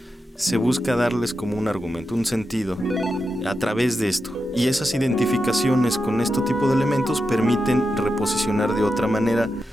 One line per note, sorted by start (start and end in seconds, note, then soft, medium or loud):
0.47 2.75 F#3 medium
0.47 2.76 B3 medium
0.47 2.77 C#4 medium
0.52 2.78 E4 medium
0.52 2.78 G#4 medium
2.78 5.06 F#3 medium
2.78 5.07 B3 medium
2.78 5.08 C#4 medium
2.83 5.09 E4 medium
2.83 5.09 F#4 medium
4.35 4.53 G#4 soft
4.35 4.53 B4 medium
4.54 4.90 C#5 medium
4.93 5.29 C#5 soft
4.93 5.29 E5 soft
5.11 6.13 G#3 medium
5.11 6.14 B3 medium
5.11 6.14 C#4 medium
5.11 6.15 E4 medium
5.11 5.85 F#4 medium
5.11 6.15 F#4 medium
5.91 6.25 G#4 medium
6.25 7.28 G#3 soft
6.25 7.29 B3 medium
6.25 7.29 C#4 soft
6.25 7.30 E4 soft
6.25 7.30 G#4 medium
6.25 7.08 B4 medium
7.06 7.43 F#4 medium
7.41 8.44 G#3 medium
7.41 8.45 B3 medium
7.41 8.45 C#4 medium
7.41 8.45 E4 medium
7.41 7.50 G4 medium
7.41 8.16 G#4 loud
7.51 8.49 G#4 medium
8.21 8.56 A4 medium
8.56 9.59 G#3 soft
8.56 9.60 B3 soft
8.56 9.60 C#4 medium
8.56 9.60 E4 soft
8.56 9.61 F#4 medium
8.56 9.41 B4 medium